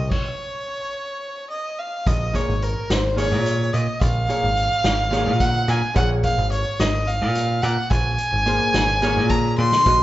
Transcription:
Already playing: C2 D#5
0.11 C#5, kick, crash
1.50 D#5
1.79 F5
2.06 A#1 D#5, kick, closed hi-hat
2.33 A#2 A#3 G#4 C#5, kick, closed hi-hat
2.48 G#1
2.62 A#4, closed hi-hat
2.90 G#1 C5, snare, closed hi-hat
3.16 A#2 A#3 G#4 C#5, snare, closed hi-hat
3.32 A#2
3.46 closed hi-hat
3.74 A#2 D#5, closed hi-hat
4.01 A#1 F5, kick, closed hi-hat
4.29 A#2 A#3 G#4 C#5, closed hi-hat
4.43 G#1
4.57 closed hi-hat
4.84 G#1, snare, closed hi-hat
5.11 A#2 A#3 G#4 C#5, snare, closed hi-hat
5.26 A#2
5.40 F#5, kick, snare, closed hi-hat
5.68 A#2 G#5, snare, closed hi-hat
5.94 A#1 A#2 A#3 G#4 C#5 F#5, kick, closed hi-hat
6.23 F5, kick, closed hi-hat
6.38 G#1
6.51 C#5, closed hi-hat
6.80 G#1 D#5, snare, closed hi-hat
7.08 F5, closed hi-hat
7.22 A#2
7.35 closed hi-hat
7.62 A#2 F#5, closed hi-hat
7.91 A#1 G#5, kick, closed hi-hat
8.18 closed hi-hat
8.32 G#1
8.46 A#2 A#3 G#4 C5, closed hi-hat
8.74 G#1, snare, closed hi-hat
9.02 A#2 A#3 G#4 C#5, snare, closed hi-hat
9.17 A#2
9.30 A#5, kick, closed hi-hat
9.58 A#2 C6, high tom
9.72 snare
9.86 A#1 A#2 A#3 F#4 D#5, kick, closed hi-hat

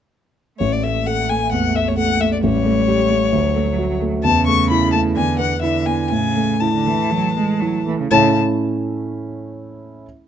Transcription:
0.59 A1 A3 C#5
0.72 D5
0.83 A3 E5
1.06 A4 F#5
1.29 A3 G#5
1.52 E2 F#5
1.74 A3 E5
1.88 C#5
1.97 A4 F#5
2.20 A3 E5
2.32 D5
2.43 A1 G3 C#5
2.65 A3
2.88 G4
3.10 A3
3.33 D2 F#3
3.55 A3
3.78 F#4
4.02 A3
4.23 E2 C#3 A5
4.46 A3 C#6
4.70 E4 B5
4.92 A3 A5
5.15 E2 D3 G#5
5.39 B3 F#5
5.60 D3 E4 E5
5.86 B3 G#5
6.10 A2 C#3 G#5
6.37 A3
6.60 C#3 E4 A5
6.73 D3
6.86 E3 A3
7.10 E3 F#3
7.36 G#3 A3
7.60 F#3 E4
7.87 E3 A3
8.00 C#3
8.11 A2 C#3 A3 C#4 E4 C#5 A5

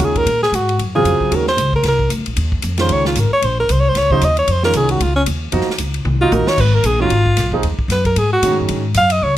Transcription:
Already playing: D#3 G#3 C#4 F4
0.00 D#2
0.04 G#4
0.16 A#4, kick, ride
0.26 A#2, ride
0.43 G#4, snare
0.52 G#2 F#4, hi-hat pedal, ride
0.69 ride
0.79 F#2, ride
0.95 C#3 F#3 C4 F4 G#4
1.04 F2, hi-hat pedal, ride
1.20 muted upright bass stroke, kick
1.31 D#2 D#3 G#3 C#4 F#4, ride
1.36 A#4
1.47 C5, snare
1.57 C#2, hi-hat pedal, ride
1.73 A#4, kick
1.83 C2, snare, ride
1.88 A#4
1.99 kick
2.09 D2, hi-hat pedal, ride
2.18 C#2
2.26 A#1, ride
2.36 D#2, ride
2.52 kick
2.62 F2, hi-hat pedal, ride
2.78 D#3 G#3 C#4 F4 C5, snare, ride
2.89 C#2 C#5, ride
3.05 F4, snare
3.15 G#1, hi-hat pedal, ride
3.20 A#4
3.32 C#5, muted upright bass stroke
3.42 A#1 C5, ride
3.60 A#4
3.69 C2 C5, hi-hat pedal, ride
3.80 C#5
3.89 C5
3.95 C#2 C#5, snare, ride
4.11 C#3 F#3 C4 D#4 C5, kick
4.21 D#2 D#5, hi-hat pedal, ride
4.37 C#5, ride
4.48 F2, ride
4.52 C5
4.63 D#3 G#3 C#4 F4 A#4, snare
4.73 C2 G#4, hi-hat pedal, ride
4.89 F#4, ride
5.00 C#2 F4, ride
5.16 C#4
5.26 D#2, hi-hat pedal, ride
5.52 F2 F3 A#3 D#4 F#4, ride
5.61 snare
5.68 muted upright bass stroke, snare
5.78 C#2, hi-hat pedal, ride
5.94 ride
6.05 C2, mid tom
6.21 A#3 D#4 F4 F#4
6.31 A#1 A#4, hi-hat pedal, mid tom
6.47 C#5, muted upright bass stroke, snare
6.57 G#1 B4, kick, crash
6.75 A#4
6.84 A#1 G#4, hi-hat pedal, ride
6.99 D#3 G#3 C#4 F4 F#4
7.10 G#1, ride
7.26 kick
7.37 B1, snare, hi-hat pedal, ride
7.52 F3 A#3 D#4 G#4, kick
7.63 D#2, ride
7.79 muted upright bass stroke, kick
7.88 F#2 B4, snare, hi-hat pedal, ride
8.05 A#4, kick, ride
8.16 G#2 G#4, ride
8.33 F#4
8.42 A#2 D#3 G#3 C#4 F#4, hi-hat pedal, ride
8.51 G#2
8.60 F#2
8.69 G#2, ride
8.94 F#2 F5, hi-hat pedal, ride
9.10 D#5, ride
9.21 C#2 C#5

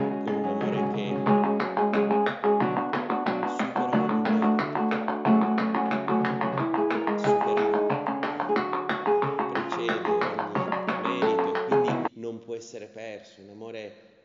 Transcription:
Already playing: C#3 G#3 C#4
0.10 C#4 F#4 G#4
0.27 G#3, muted nylon-string guitar stroke, cajon slap
0.43 F#3 C#4 F#4 G#4
0.61 C#3 F#3 G#3 C#4 F#4 G#4, cajon slap
0.72 cajon bass
0.77 G#2 C#4 F#4 G#4
0.83 cajon bass
0.93 muted nylon-string guitar stroke, cajon bass
1.05 G#4, cajon bass
1.10 C#4 F#4
1.16 cajon bass
1.26 C#3 F#3 G#3 C#4 F#4 G#4, cajon bass
1.43 G#3 C#4 F#4 G#4
1.60 F#3 C#4 F#4 G#4, muted nylon-string guitar stroke, cajon slap, clap
1.77 G#3 C#4 F#4 G#4, clap
1.93 C#3 F#3 G#3 C#4 G#4, muted nylon-string guitar stroke, cajon bass, cajon slap, clap
2.09 G#3 C#4 G#4, cajon slap, clap
2.26 muted nylon-string guitar stroke, cajon bass, cajon slap, clap
2.44 G#3 C#4 F#4 G#4, clap
2.60 B2 D3 F#3 B3 D4 F#4, cajon bass
2.76 B3 D4 F#4
2.92 D3 B3 D4 F#4, muted nylon-string guitar stroke, cajon slap, clap
3.10 B3 D4 F#4, cajon slap, clap
3.25 B2 F#3 B3 D4 F#4, muted nylon-string guitar stroke, cajon bass, cajon slap, clap
3.43 B3 D4 F#4, clap
3.59 muted nylon-string guitar stroke, cajon bass, cajon slap, clap
3.75 B3 D4 F#4, clap
3.92 D3 F#3 A3 D4 F#4, cajon bass
4.09 A3 D4 F#4
4.25 F#3 A3 D4 F#4, muted nylon-string guitar stroke, cajon slap, clap
4.42 A3 D4 F#4, cajon slap, clap
4.59 D3 A3 D4 F#4, muted nylon-string guitar stroke, cajon bass, cajon slap, clap
4.75 A3 D4 F#4, clap
4.91 muted nylon-string guitar stroke, cajon bass, cajon slap, clap
5.08 A3 D4 F#4, clap
5.25 F#2 C#3 F#3 A3 C#4 F#4, cajon bass
5.42 F#3 A3 C#4 F#4
5.58 F#3 A3 C#4 F#4, muted nylon-string guitar stroke, cajon slap, clap
5.74 F#3 A3 C#4 F#4, cajon slap, clap
5.86 cajon slap
5.90 F#2 C#3 F#3 A3 C#4 F#4, muted nylon-string guitar stroke, clap
6.08 F#3 A3 C#4 F#4, cajon bass, clap
6.20 cajon bass
6.24 muted nylon-string guitar stroke, clap
6.30 cajon bass
6.41 F#3 A3 C#4 F#4, cajon bass
6.52 cajon bass
6.57 E3 E4, cajon bass
6.77 G#4
6.90 cajon slap, clap
6.95 A#4
7.07 G#3, clap
7.24 G#4, cajon bass, clap
7.40 F#4, cajon slap, clap
7.57 E4, cajon bass, cajon slap, clap
7.74 D#4, clap
7.90 D3 D4, cajon bass
8.08 C#4
8.23 D4, cajon slap, clap
8.40 F#3, clap
8.49 G#4
8.56 F#4, cajon bass, cajon slap, clap
8.73 cajon slap, clap
8.89 F#4, cajon bass, cajon slap, clap
9.06 G#4, clap
9.22 C#3 A4, cajon bass
9.39 F#4
9.55 F4, cajon slap, clap
9.72 F3, clap
9.89 F#4, cajon bass, cajon slap, clap
10.05 G#4, cajon slap, clap
10.21 A4, cajon bass, cajon slap, clap
10.39 B4
10.55 F#3 C#5, cajon bass
10.67 F5
10.72 D5
10.87 C#5, cajon slap, clap
11.05 C#4, cajon slap, clap
11.22 A4, cajon bass, cajon slap, clap
11.39 cajon slap
11.54 F#3, clap
11.71 F3 G#4, cajon bass
11.87 E2 B2 D#3 E3 G#3 B3 D#4 E4 F#4, cajon bass
12.04 G#3 B3 E4 A#4

